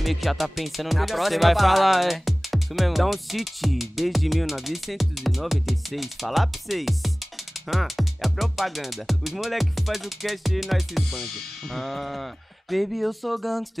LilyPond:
\new DrumStaff \with { instrumentName = "Drums" } \drummode { \time 4/4 \tempo 4 = 176 <hh bd>8 <hh bd>8 hh8 hh16 hh16 hh8 <hh bd>8 hh8 hh8 | <hh bd>8 <hh bd>8 hh8 hh16 hh16 hh8 <hh bd>8 hh16 bd16 hh8 | <hh bd>8 <hh bd>8 hh8 hh16 hh16 hh8 <hh bd>8 hh8 hh8 | <hh bd>8 <hh bd>8 hh16 hh16 hh16 hh16 hh8 <hh bd>8 hh16 bd16 hh8 |
<hh bd>8 <hh bd>8 hh8 hh16 hh16 hh8 <hh bd>8 hh8 hh8 | <hh bd>8 <hh bd>8 hh8 hh16 hh16 hh8 <hh bd>8 hh16 bd16 hh8 | <hh bd>8 <hh bd>8 hh8 hh16 hh16 hh8 <hh bd>8 hh8 hh8 | <hh bd>8 <hh bd>16 hh16 hh16 hh16 hh16 hh16 hh8 <hh bd>8 hh16 bd16 hh16 hh16 |
<cymc bd>4 r4 r4 r4 | r4 r4 r4 r4 | }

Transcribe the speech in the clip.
meio que já tá pensando no Na que você próxima vai falar, né? é. Isso mesmo. Down City, desde 1996. Falar pra vocês. É a propaganda. Os moleques fazem o cast e nós se esbanja. Ah, baby, eu sou gangsta,